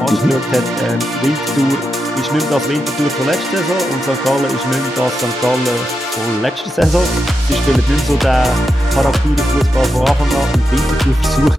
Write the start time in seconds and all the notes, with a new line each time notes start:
Already playing: A#2 F3 A#3 D4 F4 A#4, riser
0.08 D4 F4 D5, open hi-hat, cabasa
0.19 closed hi-hat, cabasa
0.31 D4 F4 A#4, closed hi-hat, cabasa
0.42 closed hi-hat, cabasa
0.53 A#2 F3 A#3 D4 F4, open hi-hat, cabasa
0.66 D4 F4 A#4, closed hi-hat, cabasa
0.77 closed hi-hat, cabasa
0.88 A#2 F3 A#3 D4 F4, closed hi-hat, cabasa
1.01 D4 F4 D5, open hi-hat, cabasa
1.12 closed hi-hat, cabasa
1.24 D4 F4 A#4, closed hi-hat, cabasa
1.35 closed hi-hat, cabasa
1.47 A#2 F3 A#3 D4 F4, open hi-hat, cabasa
1.59 D4 F4 A#4, closed hi-hat, cabasa
1.70 closed hi-hat, cabasa
1.81 A#2 F3 A#3 D4 F4, closed hi-hat, cabasa
1.94 D4 F4 D5, open hi-hat, cabasa
2.05 closed hi-hat, cabasa
2.17 D4 F4 A#4, closed hi-hat, cabasa
2.28 closed hi-hat, cabasa
2.39 A#2 F3 A#3 D4 F4, open hi-hat, cabasa
2.52 D4 F4 A#4, closed hi-hat, cabasa
2.63 closed hi-hat, cabasa
2.74 A#2 F3 A#3 D4 F4, closed hi-hat, cabasa
2.87 D4 F4 D5, open hi-hat, cabasa
2.98 closed hi-hat, cabasa
3.10 D#2 D#3 D4 F4 G4 A#4, closed hi-hat, cabasa
3.21 closed hi-hat, cabasa
3.33 A#2 F3 A#3 D4 F4, open hi-hat, cabasa
3.45 D4 F4 A#4, closed hi-hat, cabasa
3.56 D4 F4 A#4, closed hi-hat, cabasa
3.68 closed hi-hat, cabasa
3.79 A#2 F3 A#3 D4 F4, open hi-hat, cabasa
3.91 D4 F4 A#4, closed hi-hat, cabasa
4.03 D4 F4 A#4, closed hi-hat, cabasa
4.15 closed hi-hat, cabasa
4.26 A#2 F3 A#3 D4 F4, open hi-hat, cabasa
4.38 D4 F4 A#4, closed hi-hat, cabasa
4.49 D4 F4 A#4, closed hi-hat, cabasa
4.61 closed hi-hat, cabasa
4.72 A#2 F3 A#3 D4 F4, open hi-hat, cabasa
4.84 D4 F4 A#4, closed hi-hat, cabasa
4.95 F2 A2 F3 A3 D4 F4 A4 C5, closed hi-hat, cabasa
5.08 closed hi-hat, cabasa
5.19 A2 F3 A3 D4 F4 A4, open hi-hat, cabasa
5.31 closed hi-hat, cabasa
5.42 A2 F3 A3 D4 F4 A4, closed hi-hat, cabasa
5.54 closed hi-hat, cabasa
5.65 A2 F3 A3 D4 F4 A4, open hi-hat, cabasa
5.77 closed hi-hat, cabasa
5.88 A2 F3 A3 D4 F4 A4, closed hi-hat, cabasa
6.01 closed hi-hat, cabasa
6.12 A2 F3 A3 D4 F4 A4, open hi-hat, cabasa
6.24 closed hi-hat, cabasa
6.35 A2 F3 A3 D4 F4
6.47 high tom
6.58 A2 F3 A3 D4 F4, mid tom
6.70 mid tom
6.82 F3 A#3 D4 F4 A#4, kick, closed hi-hat, crash, downlifter, cabasa
6.94 closed hi-hat, cabasa
7.05 A#1, open hi-hat, cabasa
7.17 D4 F4 A#4, cross-stick, closed hi-hat, cabasa
7.28 kick, clap, closed hi-hat, cabasa
7.40 closed hi-hat, cabasa
7.52 A#1 D4 F4 D5, open hi-hat, cabasa
7.63 closed hi-hat, cabasa
7.75 kick, closed hi-hat, cabasa
7.87 D4 F4 A#4, closed hi-hat, cabasa
7.98 A#1, open hi-hat, cabasa
8.10 closed hi-hat, cabasa
8.21 kick, clap, closed hi-hat, cabasa
8.33 D4 F4 A#4, closed hi-hat, cabasa
8.45 A#1, cross-stick, open hi-hat, cabasa
8.56 closed hi-hat, cabasa
8.68 A#4, kick, closed hi-hat, cabasa
8.80 closed hi-hat, cabasa
8.91 A#1, open hi-hat, cabasa
9.03 D4 F4 A#4, cross-stick, closed hi-hat, cabasa
9.14 kick, clap, closed hi-hat, cabasa
9.26 closed hi-hat, cabasa
9.38 A#1 D4 F4 D5, open hi-hat, cabasa
9.49 closed hi-hat, cabasa
9.61 kick, closed hi-hat, cabasa
9.73 D4 F4 A#4, closed hi-hat, cabasa
9.84 A#1, clap, open hi-hat, cabasa
9.96 closed hi-hat, cabasa
10.07 kick, clap, closed hi-hat, cabasa
10.19 D4 F4 A#4, closed hi-hat, cabasa
10.31 A#1, cross-stick, open hi-hat, cabasa
10.42 closed hi-hat, cabasa
10.54 D#3 D#4 G4 A#4, kick, closed hi-hat, cabasa
10.66 closed hi-hat, cabasa
10.77 D#1, open hi-hat, cabasa
10.89 D#4 G4 A#4, cross-stick, closed hi-hat, cabasa
11.01 kick, clap, closed hi-hat, cabasa
11.12 closed hi-hat, cabasa
11.24 D#1 D#4 G4 D#5, open hi-hat, cabasa
11.36 closed hi-hat, cabasa
11.47 kick, closed hi-hat, cabasa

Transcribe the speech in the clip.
Match mhm. geschaut hat, ähm, Winterthur ist nicht mehr das Winterthur von letzter Saison und St. Gallen ist nicht mehr das St. Gallen von letzter Saison. Sie spielen nicht mehr so den Harakiri-Fußball von Anfang an und Winterthur versucht,